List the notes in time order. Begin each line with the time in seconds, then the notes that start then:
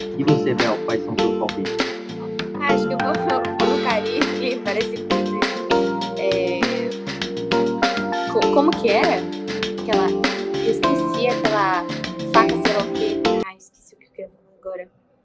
Already playing: G3 D4 F4 A4
0.14 A1
0.27 A2 G3 D4 F4 A4, kick, closed hi-hat
0.58 E2, snare, closed hi-hat
0.89 F#1, closed hi-hat
1.18 G1 G3 A#3 F4 A4, kick, closed hi-hat
1.49 kick, closed hi-hat
1.64 A#1, snare
1.79 snare, closed hi-hat
2.09 A1, closed hi-hat
2.39 kick, high tom
2.54 G1
2.68 G2 G3 A#3 F4 A4 F5, mid tom
2.84 D2
3.00 G2 G5, mid tom
3.15 F2, mid tom
3.30 A5, floor tom
3.45 F#1, floor tom
3.59 G1 G3 A#3 F4 G#4, kick, crash, muted conga
3.67 A4
3.75 closed hi-hat
3.90 G1, kick, closed hi-hat, muted conga
4.06 closed hi-hat
4.20 G2, snare, high conga
4.35 closed hi-hat
4.51 closed hi-hat
4.65 G1, snare, closed hi-hat
4.81 kick, closed hi-hat, muted conga
4.96 G1, closed hi-hat
5.10 G2 G3 A#3 F4 C5, kick, snare, closed hi-hat, muted conga, low conga
5.26 closed hi-hat
5.40 snare, high conga
5.56 closed hi-hat, high conga
5.70 A#1 G3 C#4 F4 A#4, kick, open hi-hat
5.86 closed hi-hat
6.01 closed hi-hat, muted conga
6.17 closed hi-hat
6.31 A#1, kick, closed hi-hat
6.47 closed hi-hat
6.61 A#2, snare, high conga
6.76 closed hi-hat
6.91 closed hi-hat
7.07 C#2, snare, closed hi-hat
7.22 kick, closed hi-hat, muted conga, low conga
7.37 A#1, closed hi-hat
7.51 A#2 G3 C#4 F4 A#4, kick, snare, closed hi-hat, muted conga, low conga
7.66 closed hi-hat
7.81 F5, snare, high conga
7.97 G2, kick, closed hi-hat, high conga
8.12 A5, open hi-hat
8.27 A#1, closed hi-hat
8.41 F1 G3 D4 F4 A4, kick, closed hi-hat, muted conga
8.57 closed hi-hat
8.72 F1, kick, closed hi-hat, muted conga
8.88 snare, closed hi-hat
9.02 F2, snare, high conga
9.17 closed hi-hat
9.32 closed hi-hat
9.48 F1, snare, closed hi-hat
9.63 kick, closed hi-hat, muted conga
9.78 F1, closed hi-hat
9.92 F2 G3 D4 F4 G4, kick, snare, closed hi-hat, muted conga, low conga
10.08 closed hi-hat
10.22 snare, high conga
10.38 closed hi-hat, high conga
10.54 C#2, open hi-hat
10.68 closed hi-hat
10.83 D2 F3 D4 E4 C5, kick, closed hi-hat, muted conga
10.99 closed hi-hat
11.14 D2, closed hi-hat
11.29 snare, closed hi-hat
11.44 D3, snare, high conga
11.59 closed hi-hat
11.74 closed hi-hat
11.89 D2, snare, closed hi-hat
12.04 kick, closed hi-hat, muted conga, low conga
12.19 D2, closed hi-hat
12.34 E3 D4 E4 G4, kick, snare, closed hi-hat, muted conga, low conga
12.41 F3
12.49 E2, kick, closed hi-hat
12.64 snare, high conga
12.79 kick, closed hi-hat, high conga
12.94 F#1, open hi-hat
13.10 closed hi-hat
13.25 G1 G3 A#3 F4 A4, kick, closed hi-hat, muted conga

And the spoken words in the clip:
E você, Bel, quais são seus palpites? Ah, acho que eu vou, vou no Cari, porque parece muito isso. É, co- Como que era? Aquela. Eu esqueci aquela faca, sei lá o quê. Ah, esqueci o que eu ia falar agora.